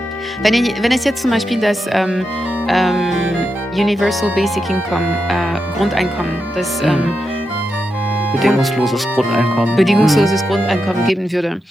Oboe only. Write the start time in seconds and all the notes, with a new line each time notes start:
Already playing: G4
2.23 D#5
2.45 D5
2.67 C5
3.11 C5
3.34 G#4
3.56 A#4
3.78 C5
4.01 C#5
4.44 C5
4.66 A#4
4.89 B4
5.32 G4
5.53 F4
5.76 B4
6.19 G4
6.41 F4
7.06 D#4
7.28 G4
7.50 F5
7.72 D5
7.94 C5
8.37 A#4
8.58 G#4
8.80 C5
9.01 D5
9.22 D#5
9.66 D5
9.88 C5
10.09 A#4
10.52 G#4
10.74 G4
10.96 A#4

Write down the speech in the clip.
Wenn, ich, wenn es jetzt zum Beispiel das ähm, ähm, Universal Basic Income, äh, Grundeinkommen, das mhm. ähm, bedingungsloses Grundeinkommen. Bedingungsloses mhm. Grundeinkommen geben würde.